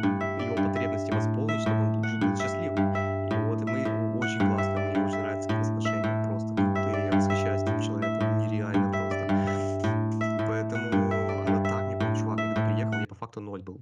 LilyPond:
<<
  \new Staff \with { instrumentName = "Kora" } { \time 12/8 \key a \dorian \tempo 4. = 110 fis''8 e''8 d''4 e''4. r8 e''4. fis''8~ | fis''8 e''4. e''4. r8 e''4. fis''8~ | fis''8 e''8 d''4 e''4. r8 e''4. r8 | r8 e''8 d''4 e''4. r8 e''4. r8 |
r8 e''8 d''4 e''4. r8 e''4. fis''8~ | fis''8 e''8 d''4 e''4. r8 e''4. fis''8 | }
  \new Staff \with { instrumentName = "Kora" } { \clef bass \time 12/8 \key a \dorian g,4 r8 g,4 r8 a,4 r8 a,4 r8 | g,4 r8 g,4 r8 a,4 r8 a,4 r8 | g,4 r8 g,4 r8 a,4 r8 a,4 r8 | g,4 r8 g,4 r8 a,4 r8 a,4 r8 |
g,4 r8 g,4 r8 a,4 r8 a,4 r8 | g,4 r8 g,4 r8 a,4 r8 a,4 r8 | }
>>